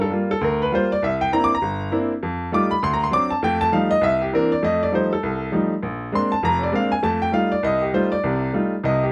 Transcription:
0.01 0.12 A4 medium
0.10 0.30 G3 medium
0.10 0.31 A#3 medium
0.10 0.31 F4 medium
0.31 0.42 A4 medium
0.41 0.67 D2 medium
0.41 0.61 A#4 medium
0.62 0.72 B4 medium
0.72 0.91 G3 medium
0.72 0.91 A#3 medium
0.72 0.91 F4 medium
0.72 0.91 C5 medium
0.92 1.02 D5 medium
1.02 1.28 C2 medium
1.02 1.21 E5 medium
1.21 1.32 G5 medium
1.32 1.51 A#3 medium
1.32 1.51 C4 soft
1.32 1.52 D4 soft
1.32 1.52 E4 medium
1.32 1.42 A#5 loud
1.44 1.52 D6 loud
1.55 1.96 A#5 medium
1.62 1.88 G1 medium
1.91 2.11 A#3 medium
1.91 2.11 C4 soft
1.91 2.11 D4 medium
1.91 2.11 E4 medium
2.23 2.48 F2 medium
2.52 2.71 G3 medium
2.52 2.72 A3 medium
2.52 2.72 D#4 medium
2.52 2.72 F4 medium
2.52 2.71 D6 medium
2.71 2.82 B5 medium
2.83 3.08 D2 medium
2.83 2.92 C6 loud
2.93 3.02 A#5 medium
3.04 3.12 C6 medium
3.11 3.31 F#3 medium
3.11 3.31 C4 medium
3.11 3.31 D4 medium
3.11 3.30 D6 loud
3.31 3.42 A5 medium
3.43 3.68 F2 medium
3.43 3.68 A3 medium
3.43 3.61 G5 medium
3.61 3.72 A5 loud
3.72 3.92 F3 medium
3.72 3.92 G3 medium
3.72 3.92 A3 medium
3.72 3.92 D#4 medium
3.72 3.90 F5 medium
3.91 4.02 D#5 medium
4.01 4.27 C2 medium
4.01 4.21 E5 medium
4.22 4.32 G4 medium
4.33 4.52 E3 medium
4.33 4.52 A#3 medium
4.33 4.52 C4 medium
4.33 4.52 D4 medium
4.33 4.51 A#4 medium
4.52 4.63 D5 medium
4.63 4.88 F2 medium
4.63 4.88 A3 medium
4.63 4.81 D#5 medium
4.83 4.93 D5 medium
4.92 5.12 F3 soft
4.92 5.12 G3 soft
4.92 5.12 A3 soft
4.92 5.12 D#4 medium
4.92 5.12 C5 medium
5.13 5.51 A4 medium
5.23 5.49 C2 medium
5.52 5.72 F3 medium
5.52 5.72 G3 soft
5.52 5.72 A3 soft
5.52 5.72 D#4 medium
5.83 6.08 A#1 medium
6.12 6.32 G#3 medium
6.12 6.32 A#3 medium
6.12 6.33 C4 soft
6.12 6.33 D4 medium
6.12 6.32 C6 medium
6.32 6.43 A5 medium
6.43 6.68 F1 medium
6.43 6.69 F2 medium
6.43 6.62 A#5 medium
6.59 6.61 C#5 medium
6.63 6.74 D5 medium
6.72 6.92 G#3 medium
6.72 6.92 A#3 medium
6.72 6.92 C4 medium
6.72 6.92 D4 medium
6.72 6.92 F5 medium
6.92 7.03 G#5 medium
7.03 7.29 F2 medium
7.03 7.29 A3 medium
7.03 7.21 A5 loud
7.22 7.33 G5 medium
7.32 7.52 G3 medium
7.32 7.52 A3 soft
7.32 7.52 D#4 soft
7.32 7.52 F4 medium
7.32 7.51 F5 medium
7.52 7.63 D5 medium
7.63 7.89 C2 medium
7.63 7.82 D#5 medium
7.81 7.93 G4 medium
7.93 8.13 G3 medium
7.93 8.13 A3 medium
7.93 8.13 D#4 soft
7.93 8.13 F4 medium
7.93 8.11 C5 medium
8.12 8.50 D5 medium
8.23 8.49 C2 medium
8.23 8.49 C3 medium
8.53 8.73 G3 medium
8.53 8.73 A3 soft
8.53 8.73 D#4 soft
8.53 8.73 F4 medium
8.84 9.09 C2 medium
8.84 9.09 C3 medium
8.84 9.02 D#5 medium
9.03 9.11 G4 medium

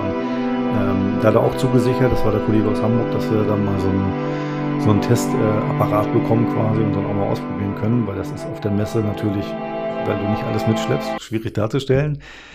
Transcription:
0.00 2.81 C3 medium
0.00 8.35 G3 medium
0.00 8.35 B3 medium
0.00 10.56 E4 medium
0.00 8.35 B4 medium
2.81 8.35 D3 medium
8.35 11.18 E3 medium
8.51 11.18 C4 medium
8.51 11.18 G4 medium
8.66 11.18 A3 medium
9.89 11.18 C5 medium

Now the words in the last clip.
Und ähm, da hat er auch zugesichert, das war der Kollege aus Hamburg, dass wir da mal so ein so einen Testapparat äh, bekommen quasi und dann auch mal ausprobieren können, weil das ist auf der Messe natürlich, weil du nicht alles mitschleppst, schwierig darzustellen.